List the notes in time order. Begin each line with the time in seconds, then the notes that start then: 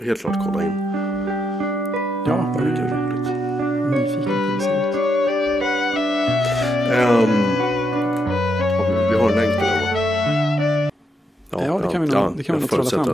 0.27 G3
0.60 G4
0.94 D4
1.27 G4
1.60 D4
1.94 B4
2.26 B2
2.58 F#4
2.92 D4
3.26 F#4
3.59 D4
3.93 C#5
4.26 G3 B4
4.60 G4 C#5
4.94 D4 C#5
5.27 G4 D5
5.61 B4 F#5
5.93 D4 E5
6.27 B2
6.55 E5
6.61 C#4 D5
6.94 D4 B4
7.27 C#4 B4
7.60 F#4
7.92 D4
8.26 F#2 B4
8.59 C#4 C#5
8.93 A3 C#5
9.28 D5
9.58 G4 F#5
9.76 A4
9.91 A3 E5
10.26 D3
10.59 D4 D5